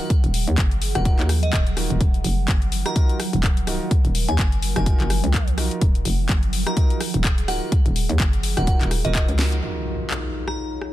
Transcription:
Already playing: D#3 F3 F#3 G#4 F#5
0.10 kick, closed hi-hat
0.24 D#1, closed hi-hat
0.34 open hi-hat
0.48 D#2, closed hi-hat
0.58 F#1, kick, clap, closed hi-hat
0.71 closed hi-hat
0.82 open hi-hat
0.95 D#1 D#4 F4 F#4 A#4 F#5, cross-stick, closed hi-hat
1.05 D#4 F4 F#4 A#4 F#5, kick, closed hi-hat
1.19 D#2, clap, closed hi-hat
1.29 cross-stick, open hi-hat
1.43 D#5, closed hi-hat
1.53 D#1, kick, clap, closed hi-hat
1.67 closed hi-hat
1.77 D#4 F4 F#4 A#4, cross-stick, open hi-hat
1.90 D#1, closed hi-hat
2.01 D#1 A#4, kick, closed hi-hat
2.14 closed hi-hat
2.24 F1, open hi-hat
2.48 F#1, kick, clap, closed hi-hat
2.62 closed hi-hat
2.72 open hi-hat
2.86 D#4 F4 F#4 A#4 A#5, cross-stick, closed hi-hat
2.96 D#4 F4 F#4 A#4, kick, closed hi-hat
3.09 closed hi-hat
3.20 cross-stick, open hi-hat
3.33 D#1, closed hi-hat
3.43 kick, clap, closed hi-hat
3.57 closed hi-hat
3.67 D#4 F4 F#4 A#4, cross-stick, open hi-hat
3.91 kick, closed hi-hat
4.05 D#1, closed hi-hat
4.15 open hi-hat
4.28 D#2 G#5, closed hi-hat
4.39 F#1, kick, clap, closed hi-hat
4.52 closed hi-hat
4.62 open hi-hat
4.76 F1 D#4 F4 F#4 A#4 G#5, cross-stick, closed hi-hat
4.86 D#4 F4 F#4 A#4, kick, closed hi-hat
5.00 F#1, clap, closed hi-hat
5.10 cross-stick, open hi-hat
5.24 C#2, closed hi-hat
5.34 kick, clap, closed hi-hat
5.48 closed hi-hat
5.58 D#4 F4 F#4 A#4, cross-stick, open hi-hat
5.71 closed hi-hat
5.81 D#1 G#4, kick, closed hi-hat
5.95 closed hi-hat
6.05 F1, open hi-hat
6.29 F#1, kick, clap, closed hi-hat
6.43 closed hi-hat
6.53 open hi-hat
6.67 D#4 F4 F#4 A#4 A#5, cross-stick, closed hi-hat
6.77 D#4 F4 F#4 A#4, kick, closed hi-hat
6.90 closed hi-hat
7.01 cross-stick, open hi-hat
7.14 D#1, closed hi-hat
7.24 kick, clap, closed hi-hat
7.38 closed hi-hat
7.48 D#4 F4 F#4 A#4 F#5, cross-stick, open hi-hat
7.72 kick, closed hi-hat
7.86 D#1, closed hi-hat
7.96 open hi-hat
8.09 D#2, closed hi-hat
8.20 F#1, kick, clap, closed hi-hat
8.33 closed hi-hat
8.43 open hi-hat
8.57 D#1 D#4 F4 F#4 A#4 F#5, cross-stick, closed hi-hat
8.67 D#4 F4 F#4 A#4 F#5, kick, closed hi-hat
8.81 D#1, clap, closed hi-hat
8.91 cross-stick, open hi-hat
9.05 D#1 D#4 F4 F#4 A#4 D#5, closed hi-hat
9.15 D#5, kick, clap, closed hi-hat
9.28 C#2, closed hi-hat
9.39 D#4 F4 F#4 A#4, snare, open hi-hat
9.52 closed hi-hat
9.62 F#3 A#3 D#4 F4 F#4 A#4, impact
9.79 G#4
10.11 clap
10.22 C#5
10.48 A#5, cross-stick
10.82 cross-stick

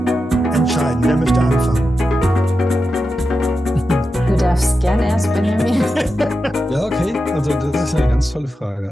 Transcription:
Already playing: F#2
0.07 B3 D#4 F#4, shaker
0.31 E2 G#3 B3, shaker
0.44 B3 E4 G#4
0.55 G#3 B3, shaker
0.68 B3 E4 G#4, shaker
0.78 B3 E4 G#4, shaker
0.92 shaker
1.03 B1 B3 D#4 E4 G#4, shaker
1.16 shaker
1.26 B1 B3 F#4, shaker
1.40 B3 E4 F#4
1.51 B3 E4 G#4, shaker
1.65 shaker
1.75 B3 E4 B4, shaker
1.98 B3 E4 G#4, shaker
2.11 E4 G#4
2.22 F#2 F#4 A#4, shaker
2.30 A#4
2.35 A#3 C#4 F#4 A#4, shaker
2.44 A#4, shaker
2.50 A#4
2.59 A#3 C#4 F#4 A#4, shaker
2.67 A#3 C#4 A#4, shaker
2.71 F#4 A#4
2.82 A#4, shaker
2.89 A#3 A#4
2.93 C#2 C#4 F#4, shaker
2.97 A#4
3.04 A#4
3.09 A#4, shaker
3.18 C#2 A#4, shaker
3.26 A#4
3.30 A#3 C#4 F#4 A#4
3.40 A#3 C#4 F#4 A#4, shaker
3.49 A#4
3.56 shaker
3.65 A#3 C#4 F#4, shaker
3.79 shaker
3.90 A#3 C#4 G#4, shaker
4.03 shaker
4.14 B1 F#4 B4, shaker
4.26 B3 D#4 F#4, shaker
4.37 B3 D#4 F#4 G#4 B4, shaker
4.61 B3 D#4 G#4, shaker
4.74 shaker
4.85 B4 D#5, shaker
4.94 D#5, shaker
4.99 B3 D#4 F#4 D#5
5.09 F#2 D#5, shaker
5.17 D#5
5.23 B3 D#4 G#4 D#5, shaker
5.31 B3 D#5, shaker
5.35 D#4 F#4
5.39 D#5
5.47 D#5, shaker
5.53 D#5
5.59 B3 D#4 F#4 D#5, shaker
5.68 D#5
5.73 shaker
5.80 B3 D#4 F#4 G#4 C5, shaker
6.05 G#1, shaker
6.18 C4 D#4 G#4, shaker
6.30 C4 D#4 G#4, shaker
6.54 C4 D#4 A#4, shaker
6.67 shaker
6.91 C4 D#4 G#4, shaker
7.01 D#2, shaker
7.14 C4 D#4 G#4, shaker
7.26 C4 D#4 G#4, shaker
7.39 shaker
7.49 C4 D#4 G#4, shaker
7.63 shaker
7.73 C4 D#4 G#4, shaker
7.96 B1 B3 D#4 F#4 B4, shaker

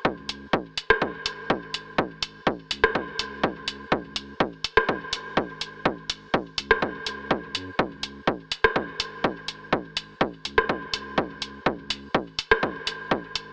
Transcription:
0.05 C#2, kick
0.29 closed hi-hat
0.53 kick
0.77 closed hi-hat
0.90 cross-stick
1.02 C#2, kick
1.26 G#1, closed hi-hat
1.50 kick
1.74 closed hi-hat
1.98 kick
2.23 closed hi-hat
2.47 kick
2.71 C#2, closed hi-hat
2.84 cross-stick
2.95 kick
3.19 C#2, closed hi-hat
3.43 kick
3.68 closed hi-hat
3.92 C#2, kick
4.16 closed hi-hat
4.40 kick
4.64 closed hi-hat
4.77 cross-stick
4.89 C#2, kick
5.13 G#1, closed hi-hat
5.37 kick
5.61 closed hi-hat
5.85 kick
6.10 closed hi-hat
6.34 kick
6.58 C#2, closed hi-hat
6.71 cross-stick
6.82 kick
7.06 C#2, closed hi-hat
7.31 kick
7.55 F#2, closed hi-hat
7.79 C#2, kick
8.03 closed hi-hat
8.27 kick
8.52 closed hi-hat
8.64 cross-stick
8.76 C#2, kick
9.00 G#1, closed hi-hat
9.24 kick
9.48 closed hi-hat
9.73 kick
9.97 closed hi-hat
10.21 kick
10.45 C#2, closed hi-hat
10.58 cross-stick
10.69 kick
10.93 C#2, closed hi-hat
11.18 kick
11.42 closed hi-hat
11.66 C#2, kick
11.90 closed hi-hat
12.14 kick
12.39 closed hi-hat
12.51 cross-stick
12.63 C#2, kick
12.87 G#1, closed hi-hat
13.11 kick
13.35 closed hi-hat

